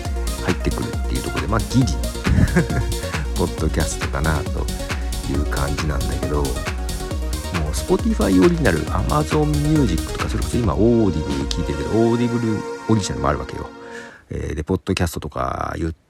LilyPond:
<<
  \new Staff \with { instrumentName = "Supersaw synth" } { \time 4/4 \key bes \minor \tempo 4 = 136 f''16 bes'16 ees''16 bes'16 bes'16 ees''16 bes'16 bes'16 f''16 bes'16 bes'16 f''16 bes'16 bes'16 r16 bes'16 | f''16 bes'16 ees''16 bes'16 bes'16 ees''16 bes'16 bes'16 f''16 bes'16 bes'16 des''16 bes'16 bes'16 r16 bes'16 | des''16 ges'16 des''16 ges'16 ges'16 des''16 ges'16 ges'16 des''16 ges'16 ges'16 des''16 ges'16 ges'16 r16 ges'16 | ees''16 ges'16 des''16 ges'16 ges'16 des''16 ges'16 ges'16 ees''16 ges'16 ges'16 ees''16 ges'16 ges'16 r16 ges'16 |
des''16 ees'16 c''16 ees'16 ees'16 c''16 ees'16 ees'16 des''16 ees'16 ees'16 des''16 ees'16 ees'16 r16 ees'16 | ees''16 ees'16 des''16 ees'16 ees'16 des''16 ees'16 ees'16 bes'16 ees'16 ees'16 aes'16 ees'16 ees'16 r16 ees'16 | bes'1~ | bes'1 | }
  \new Staff \with { instrumentName = "Analog synth pad" } { \time 4/4 \key bes \minor r1 | r1 | r1 | r1 |
r1 | r1 | <bes des' f' c''>1~ | <bes des' f' c''>1 | }
  \new Staff \with { instrumentName = "Synth pluck" } { \time 4/4 \key bes \minor bes16 f'16 aes16 f'16 bes16 f'16 bes16 f'16 aes16 f'16 bes16 f'16 bes16 f'16 aes16 f'16 | bes16 f'16 bes16 f'16 aes16 f'16 bes16 f'16 bes16 f'16 f'16 bes'16 bes'16 bes16 aes16 bes16 | f16 des'16 ges16 des'16 ges16 des'16 f16 des'16 ges16 des'16 ges16 des'16 f16 des'16 ges16 des'16 | ges16 des'16 f16 des'16 ges16 des'16 ges16 des'16 f16 des'16 ges16 des'16 ges16 des'16 f16 des'16 |
ees'16 bes'16 ees'16 bes'16 des'16 bes'16 ees'16 bes'16 ees'16 bes'16 des'16 bes'16 ees'16 bes'16 ees'16 bes'16 | des'16 bes'16 ees'16 bes'16 ees'16 bes'16 des'16 bes'16 ees'16 bes'16 ees'16 ees''16 bes'16 des'16 bes'16 ees16 | bes8 r2. r8 | r1 | }
  \new Staff \with { instrumentName = "Analog synth bass" } { \clef bass \time 4/4 \key bes \minor r8 bes,,16 bes,,16 r8 bes,,16 bes,16 r8 bes,,16 bes,,16 r8 bes,,16 bes,,16 | r8 bes,,16 bes,,16 r8 bes,,16 bes,16 r8 bes,,16 f,16 r8 bes,,16 bes,,16 | r8 ges,,16 ges,,16 r8 ges,,16 ges,16 r8 ges,,16 ges,,16 r8 ges,,16 ges,,16 | r8 ges,,16 ges,,16 r8 ges,,16 ges,16 r8 ges,,16 ges,,16 r8 ges,,16 ges,,16 |
r8 ees,16 ees,16 r8 ees,16 ees,,16 r8 ees,16 ees,16 r8 ees,16 ees,16 | r8 ees,16 ees,16 r8 ees,16 ees,,16 r8 ees,16 ees,,16 r8 ees,16 ees,16 | bes,,2. r4 | r1 | }
  \new DrumStaff \with { instrumentName = "Drums" } \drummode { \time 4/4 <hh bd cymr tamb>16 hh16 <hho cymr tamb>16 <hh tamb>16 <hc hh bd cymr tamb>16 hh16 <hho cymr tamb>16 <hh tamb>16 <hh bd cymr tamb>16 hh16 <hho cymr tamb>16 <hh tamb>16 <hc hh bd cymr tamb>16 hh16 <hho cymr tamb>16 <hh tamb>16 | <hh bd cymr tamb>16 hh16 <hho cymr tamb>16 <hh tamb>16 <hc hh bd cymr tamb>16 hh16 <hho bd cymr tamb>16 <hh tamb>16 <hh bd cymr tamb>16 hh16 <hho cymr tamb>16 <hh tamb>16 <hc hh bd cymr tamb>16 hh16 <hho cymr tamb>16 <hh tamb>16 | <hh bd cymr tamb>16 hh16 <hho cymr tamb>16 <hh tamb>16 <hc hh bd cymr tamb>16 hh16 <hho cymr tamb>16 <hh tamb>16 <hh bd cymr tamb>16 hh16 <hho cymr tamb>16 <hh tamb>16 <hc hh bd cymr tamb>16 hh16 <hho cymr tamb>16 <hh tamb>16 | <hh bd cymr tamb>16 hh16 <hho cymr tamb>16 <hh tamb>16 <hc hh bd cymr tamb>16 hh16 <hho bd cymr tamb>16 <hh tamb>16 <hh bd cymr tamb>16 hh16 <hho cymr tamb>16 <hh tamb>16 <hc hh bd cymr tamb>16 hh16 <hho cymr tamb>16 <hh tamb>16 |
<hh bd cymr tamb>16 hh16 <hho cymr tamb>16 <hh tamb>16 <hc hh bd cymr tamb>16 hh16 <hho cymr tamb>16 <hh tamb>16 <hh bd cymr tamb>16 hh16 <hho cymr tamb>16 <hh tamb>16 <hc hh bd cymr tamb>16 hh16 <hho cymr tamb>16 <hh tamb>16 | <hh bd cymr tamb>16 hh16 <hho cymr tamb>16 <hh tamb>16 <hc hh bd cymr tamb>16 hh16 <hho bd cymr tamb>16 <hh tamb>16 <hh bd cymr tamb>16 hh16 <hho cymr tamb>16 <hh tamb>16 <hc hh bd cymr tamb>16 <hc hh>16 <hho cymr tamb>16 <hh tamb>16 | bd4 r8 sn16 bd16 r4 r4 | r4 r4 r4 r4 | }
>>